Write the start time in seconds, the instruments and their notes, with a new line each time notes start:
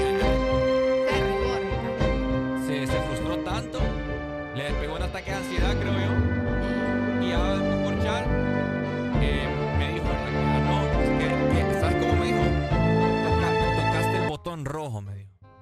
Already playing: cello section G3, woodwind section C4 D#4 G4 C5, french horn section G4, violin section G5
0.20 double bass section C2, tuba C2, cello section C4, french horn section C5, viola section C5, violin section D#5 G5 C6, taiko
0.51 double bass section C2, tuba C2, violin section C5 D#5, viola section C5, taiko low
1.10 tuba C2, double bass section C2, cello section G3, french horn section G4, viola section C5, violin section D#5 G5, taiko
1.40 tuba C2, double bass section C2, violin section C5 D#5, viola section C5, taiko low
1.70 tuba C2, double bass section C2, cello section A#2, french horn section A#3, violin section G4 A#4 C5, viola section C5, taiko low
2.00 double bass section C2, tuba C2, cello section C3, french horn section C4, violin section C5 D#5 G5, viola section C5, taiko
2.31 double bass section C2, tuba C2, viola section C5, violin section C5 D#5, taiko low
2.89 double bass section C2, tuba C2, cello section D#3, french horn section D#4, viola section C5, violin section D#5 G5, taiko
3.20 double bass section C2, tuba C2, viola section C5, violin section C5 D#5, taiko low
3.48 tuba C2, double bass section C2, violin section G4 C5, viola section C5, taiko low
3.78 double bass section D2, tuba D2, cello section D3, woodwind section C4 F#4 A4 D5, french horn section D4, viola section A4 C5, violin section D5 F#5, taiko
4.08 double bass section D2, tuba D2, viola section A4 C5, violin section C5 D5, taiko low
4.68 double bass section D2, tuba D2, viola section A4 C5, violin section D5 F#5, taiko
4.97 tuba D2, double bass section D2, viola section A4 C5, violin section C5 D5, taiko low
5.26 double bass section D2, tuba D2, french horn section C4, violin section A4 C5, viola section A4 C5, flute section C5, taiko low
5.56 double bass section G1, tuba G1, cello section G2, french horn section B3, woodwind section B3 G4 A4 D5, viola section A4 D5, violin section B4, flute section B4, taiko, tam-tam
5.86 viola section A4 D5
6.16 viola section A4 D5, taiko low-mid
6.45 double bass section G1, tuba G1, cello section G2, french horn section B3, viola section A4 D5, violin section B4, flute section B4, taiko
6.77 viola section A4 D5
7.06 viola section A4 D5
7.36 tuba G1, double bass section G1, cello section G2, french horn section D4, viola section A4 D5, violin section D5, flute section D5, taiko
7.64 viola section A4 D5
7.94 french horn section A3, violin section A4, viola section A4 D5, flute section A4, taiko low-mid
8.24 double bass section G1, tuba G1, cello section G2, french horn section B3, viola section A4 D5, violin section B4, flute section B4, taiko
8.54 viola section A4 D5
8.84 french horn section B3, viola section A4 D5, violin section B4, flute section B4
9.13 double bass section D2, tuba D2, cello section D3, timpani D3, french horn section A3, woodwind section C4 F4 A4 D5, flute section A4, violin section A4, viola section C5 F5, taiko
9.45 viola section C5 F5
9.74 viola section C5 F5, taiko low-mid
10.03 tuba D2, double bass section D2, cello section D3, french horn section A3, flute section A4, violin section A4, viola section C5 F5, taiko
10.35 viola section C5 F5
10.64 viola section C5 F5
10.93 tuba D2, double bass section D2, cello section D3, french horn section C4, flute section C5, violin section C5, viola section C5 F5, taiko
11.24 viola section C5 F5
11.52 french horn section G3, violin section G4, flute section G4, viola section C5 F5, taiko low-mid
11.81 tuba D2, double bass section D2, cello section D3, french horn section F4, viola section C5 F5, violin section F5, flute section F5, taiko low-mid
12.12 viola section C5 F5, taiko low-mid
12.41 viola section C5 F5, taiko low
12.71 double bass section A1, tuba A1, timpani A2, cello section A2, woodwind section C4 E4 A4 E5, french horn section A4, viola section C5 E5, flute section A5, violin section A5, taiko
13.01 viola section C5 E5
13.31 viola section C5 E5, taiko low-mid
13.61 tuba A1, double bass section A1, cello section A2, viola section C5 E5, taiko
13.91 viola section C5 E5
14.21 viola section C5 E5